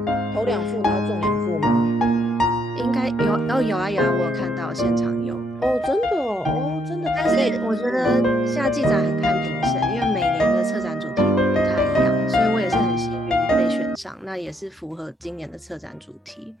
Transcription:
Already playing: G#2 C4 D#4 D#5
0.07 G#2 C4 D#4 F5
0.47 G#3
0.84 G#2 G#5
1.23 G#3 C6
1.63 A#2 A#3 D4 A#5
2.01 A#3 G#5
2.40 A#2 A#5
2.80 A#3
3.19 D#3 A#3 G4 A#4
3.59 D#4
3.98 C3 G#3 G#4 C5
4.39 C4
4.79 A#2 A#3 F4 D5
5.62 D#5
5.84 G5
6.03 F5
6.45 D#3 G5
7.06 F5
7.19 F5
7.25 G3 A#3 D#4 D#5
8.05 A#2 G#3 A#3 F4 D5
8.24 C5
8.65 D5
8.83 D#3 G3 A#3 G4 D#5
9.23 F5
9.63 C3 G5
9.82 G#5
10.02 G5
10.22 F5
10.40 G3 A#3 G4 D#5
11.17 G2 G3 B3 F4 D5
11.37 C5
11.56 D#5
11.78 D5
11.95 C3 G3 C4 D#4 D#5
12.34 F5
12.72 A#2 G5
13.31 F5
13.49 A#3 C#4 D#4 D#5

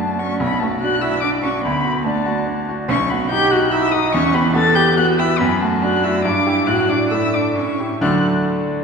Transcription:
Already playing: F#2 A3 D4 F#4 A5
0.19 C#4 F#4 C#6
0.40 B1 B3 B5
0.60 A3 F#4 A5
0.80 D4 F#4 F#6
1.01 E4 F#4 E6
1.21 D4 D6
1.43 C#4 F#4 C#6
1.62 D2 B3 B5
1.85 F#4
2.05 A3 D4 A5
2.26 F#4
2.47 D4
2.69 F#4
2.89 B1 C#4 C#6
3.09 B3 F#4 B5
3.30 D#4 G4 G6
3.50 F#4 F#6
3.71 D#4 E4 E6
3.92 D#4 F#4 D#6
4.12 E2 C#4 C#6
4.34 B3 G4 B5
4.55 B3 A4 A6
4.75 G4 G6
4.96 B3 F#4 F#6
5.19 E4 G4 E6
5.38 F#2 B3 B5
5.60 A3 F#4 A5
5.82 D4 F#4 F#6
6.04 E4 F#4 E6
6.25 G2 D4 D6
6.46 E4 G4
6.67 A2 F#4 F#6
6.88 D4 D6
7.11 A3 E4 E6
7.33 D4 D6
7.56 A2 C#4 C#6
7.80 E4 G4
8.01 D2 D3 F#3 A3 D4 A4 D5 F#6

